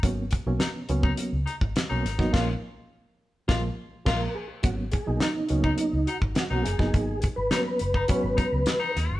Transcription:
<<
  \new Staff \with { instrumentName = "Tonewheel organ" } { \time 4/4 \key gis \dorian \tempo 4 = 104 r1 | r2. ais'8 gis'8 | fis'8 gis'8 dis'8 dis'4 fis'8 fis'8 gis'8~ | gis'8 gis'16 b'2~ b'8. r8 | }
  \new Staff \with { instrumentName = "Baritone saxophone" } { \time 4/4 \key gis \dorian r4 dis'16 r8 dis'16 r8 dis'16 r8 dis'8. | eis'8 r4. eis'8 r8 eis'8 r8 | r4 dis'16 r8 dis'16 r8 dis'16 r8 dis'8. | r4 dis'16 r8 dis'16 r8 dis'16 r8 dis'8. | }
  \new Staff \with { instrumentName = "Reed electric piano" } { \time 4/4 \key gis \dorian <fis ais b cis'>16 r8 <fis ais b cis'>16 r16 <b cis'>16 <fis ais b cis'>8. r4 <fis ais b cis'>16 r16 <fis ais b dis'>16 | <eis gis ais cis'>8 r4. <eis gis ais>8 r8 <eis gis ais>8 r8 | <fis ais b cis'>16 r8 <fis ais b dis'>16 r16 <b cis'>16 <fis ais b cis'>8. r4 <fis ais b cis'>16 r16 <fis ais b dis'>16~ | <fis ais b dis'>16 r8. <fis ais b cis'>8 r8 <fis gis b cis'>4 r4 | }
  \new Staff \with { instrumentName = "Fingered electric bass" } { \clef bass \time 4/4 \key gis \dorian gis,,8. b,,16 r8 cis,8 r16 cis,16 r16 gis,,16 r16 b,,16 gis,,16 a,,16 | ais,,8 r4. ais,,8 r8 ais,,8 r8 | gis,,8. b,,16 r8 cis,8 r16 cis,16 r16 gis,,16 r16 b,,16 fis,,16 g,,16 | gis,,8. gis,,16 r8 fis,,8 r16 gis,,16 r16 cis,16 r8 dis,16 g,,16 | }
  \new DrumStaff \with { instrumentName = "Drums" } \drummode { \time 4/4 <hh bd>8 <hh bd>8 <hh sn>8 hh16 bd16 hh8 hh16 bd16 <hh sn>8 <hh sn>16 <bd sn>16 | <cymc bd sn>4 r4 <bd sn>4 <cymc bd sn>4 | <hh bd>8 <hh bd>8 <hh sn>8 hh16 bd16 hh8 hh16 bd16 <hh sn>8 <hh sn>16 <bd sn>16 | <hh bd>8 <hh bd>8 <hh sn>8 hh16 bd16 <hh bd>8 <hh bd>8 <hh sn>8 <hh sn>8 | }
>>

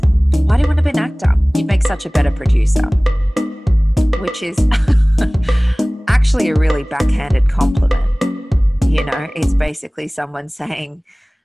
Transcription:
<<
  \new Staff \with { instrumentName = "Synth pluck" } { \time 4/4 \key gis \minor \tempo 4 = 99 r8 <e cis' dis'>8 r8 <e cis' dis'>8 r8 <e cis' dis'>8 r8 <e cis' dis'>8 | r8 <gis b dis'>8 r8 <gis b dis'>8 r8 <gis b dis'>8 r8 <gis b dis'>8 | r8 <gis b dis'>8 r8 <gis b dis'>8 r8 <gis b dis'>8 r8 <gis b dis'>8 | r8 <fis ais cis'>8 r8 <fis ais cis'>8 r8 <fis ais cis'>8 r8 <fis ais cis'>8 | }
  \new Staff \with { instrumentName = "Sub bass" } { \clef bass \time 4/4 \key gis \minor cis,8. dis,8. r8 cis,8 r4 cis,16 r16 | gis,,8. fis,,8. r8 gis,,8 r4 gis,,8 | gis,,8. ais,,8. r8 gis,,8 r4 gis,,16 r16 | fis,,8. e,,8. r8 fis,,8 r4 fis,,8 | }
  \new DrumStaff \with { instrumentName = "Drums" } \drummode { \time 4/4 bd8 hh16 bd16 ss8 hh8 bd8 hh16 bd16 ss8 <hh bd ss>8 | bd8 hh16 bd16 ss8 <hh ss>8 bd8 <hh bd>16 ss16 ss8 <hh bd>8 | bd8 hh16 bd16 ss8 hh8 bd8 hh16 bd16 ss8 <hh bd ss>8 | bd8 hh16 bd16 ss8 <hh ss>8 bd8 <hh bd>16 ss16 ss8 <hh bd>8 | }
>>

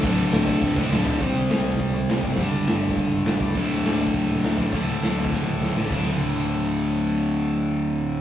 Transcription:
<<
  \new Staff \with { instrumentName = "Overdriven electric guitar" } { \clef bass \time 4/4 \key c \lydian \tempo 4 = 204 <d, a, d>2~ <d, a, d>8 <d, a, d>8 <d, a, d>4 | <c g c'>2.~ <c g c'>8 <c g c'>8 | <g, d g>2.~ <g, d g>8 <g, d g>8 | <d, a, d>2.~ <d, a, d>8 <d, a, d>8 |
<d, a, d>2.~ <d, a, d>8 <d, a, d>8 | <d, a, d>1~ | <d, a, d>1 | }
  \new Staff \with { instrumentName = "Distorted electric guitar" } { \clef bass \time 4/4 \key c \lydian <d, a, d>2~ <d, a, d>8 <d, a, d>8 <d, a, d>4 | <c g c'>1 | <g, d g>1 | <d, a, d>1 |
<d, a, d>1 | <d, a, d>1~ | <d, a, d>1 | }
  \new Staff \with { instrumentName = "Picked electric bass" } { \clef bass \time 4/4 \key c \lydian d,,4 d,,4 d,,8 d,,8 d,,4 | c,8 c,8 c,4 c,8 c,8 c,8 g,,8 | g,,8 g,,8 g,,4 g,,8 g,,8 g,,8 cis,8 | d,,8 d,,8 d,,4 d,,8 d,,8 d,,8 a,,8 |
d,,8 d,,8 d,,4 d,,8 d,,8 d,,8 a,,8 | d,,1~ | d,,1 | }
  \new DrumStaff \with { instrumentName = "Drums" } \drummode { \time 4/4 <cymc bd>4 <cymc sn>8 bd8 <cymc bd>8 bd8 sn8 tomfh8 | <hho bd>8 hho8 <hho sn>8 hho16 bd16 <hho bd>8 hho8 <hho sn>8 <hho bd>8 | <hho bd>8 hho8 <hho sn>8 hho16 bd16 <hho bd>8 hho8 <hho sn>8 <hho bd>8 | <hho bd>8 hho8 <hho sn>8 hho16 bd16 <hho bd>8 hho8 <hho sn>8 <hho bd>8 |
<hho bd>8 hho8 <hho sn>8 hho16 bd16 <bd sn>4 sn8 sn8 | <cymc bd>4 r8 ss8 r4 r4 | r4 r4 r4 r4 | }
>>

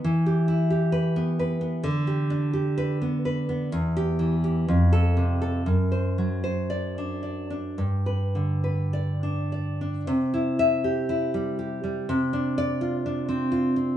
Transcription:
\new Staff \with { instrumentName = "Nylon-string guitar" } { \time 2/4 \key e \minor \tempo 4 = 61 << { r4 b'8 r8 | \key c \major r4 b'8 r8 | r16 g'8 r8 a'8 r16 | r4 d''8 r8 |
r4 d''8 r8 | r8 e''8 r4 | r8 d''8 r4 | } \\ { e16 g'16 e'16 g'8 b16 b'16 b16 | d16 g'16 d'16 g'8 b16 b'16 b16 | e,8 e16 g'16 f,8 c16 a'16 | fis,16 c''16 fis16 c''8 d'16 d''16 d'16 |
g,16 b'16 d16 b'8 d'16 d''16 d'16 | c16 e'8 g'16 e'16 g16 g'16 g16 | c16 d'8 f'16 d'16 c'16 f'16 c'16 | } >> }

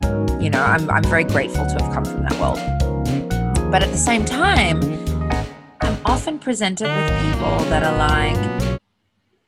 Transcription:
<<
  \new Staff \with { instrumentName = "Tine electric piano" } { \time 7/8 \key gis \dorian \tempo 4 = 119 << { gis''4 fis''8 r4. fis''8~ | fis''8 <e'' eis''>4 <e'' eis''>4. fis''8 | gis''4 r16 fis''4 dis''4 dis''16 | <gis b dis' dis'' fis'' gis''>8 r8 <gis b dis' dis'' fis'' gis''>8 <gis b dis' dis'' fis'' gis''>8 r4. |
r2. r8 | } \\ { <fis b cis' dis' ais'>4 <fis b cis' dis' ais'>8 r8 <fis b cis' dis' b'>4. | <eis b cis' dis' gis'>4 <eis b cis' dis' ais'>8 r8 <eis b cis' dis' ais'>4. | <eis ais cis' dis' gis'>4 <eis ais cis' dis' gis'>8 r8 <eis ais cis' dis' gis'>4. | r2. r8 |
<fis ais b cis' dis'>4 <fis ais b cis' eis'>8 r8 <fis ais b cis' eis'>4. | } >> }
  \new Staff \with { instrumentName = "Tenor saxophone" } { \time 7/8 \key gis \dorian r2. r8 | r2. r8 | r2. r8 | r2. dis'8~ |
dis'8 ais8 cis'8 b8 ais8 b8 cis'8 | }
  \new Staff \with { instrumentName = "Bass clarinet" } { \clef bass \time 7/8 \key gis \dorian r2. r8 | r2. r8 | r2. r8 | r2. dis8~ |
dis8 ais,8 cis8 b,8 ais,8 b,8 cis8 | }
  \new Staff \with { instrumentName = "Fretless electric bass" } { \clef bass \time 7/8 \key gis \dorian gis,8 r16 gis,16 r16 gis,16 r16 gis,8 r16 gis,16 r16 d,8 | cis,8 r16 cis,16 r16 cis,16 r16 cis,8. cis16 r16 ais,,8 | dis,8 r16 dis,16 r16 dis,16 r16 dis,8. dis16 r16 dis,8 | gis,,16 r8. gis,,16 r16 gis,,16 r4. r16 |
gis,,8 r16 gis,,16 r16 gis,,16 r16 gis,,8. gis,16 r16 b,,8 | }
  \new DrumStaff \with { instrumentName = "Drums" } \drummode { \time 7/8 <hh bd>8 <hh bd>8 <hh sn>8 hh8 <hh bd sn>8 <hh sn>8 hh8 | <hh bd>8 hh8 <hh sn>8 <hh sn>8 <hh bd>8 <hh sn>8 hh8 | <hh bd>8 <hh bd sn>8 <hh sn>8 hh8 <hh bd>8 hh8 hh8 | <bd sn>4 <bd sn>8 <bd sn>8 r4. |
<cymc bd>8 <hh bd>8 <hh sn>8 hh8 <hh bd>8 hh8 <hh sn>8 | }
>>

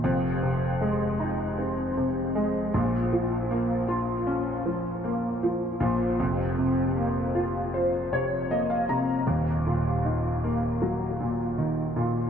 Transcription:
<<
  \new Staff \with { instrumentName = "Grand piano" } { \time 4/4 \key bes \minor \tempo 4 = 78 r1 | r1 | r2 r8 des''8 ees''16 f''16 bes''8 | r1 | }
  \new Staff \with { instrumentName = "Grand piano" } { \clef bass \time 4/4 \key bes \minor <f,, f,>8 c8 aes8 ees'8 c'8 c8 aes8 <bes,, bes,>8 | f8 bes8 f'8 des'8 f8 bes8 f8 <bes,, bes,>8 | <f,, f,>8 c8 bes8 f'8 c''8 c8 bes8 c8 | <ees,, ees,>8 bes,8 ees8 bes8 ges8 bes,8 ees8 bes,8 | }
>>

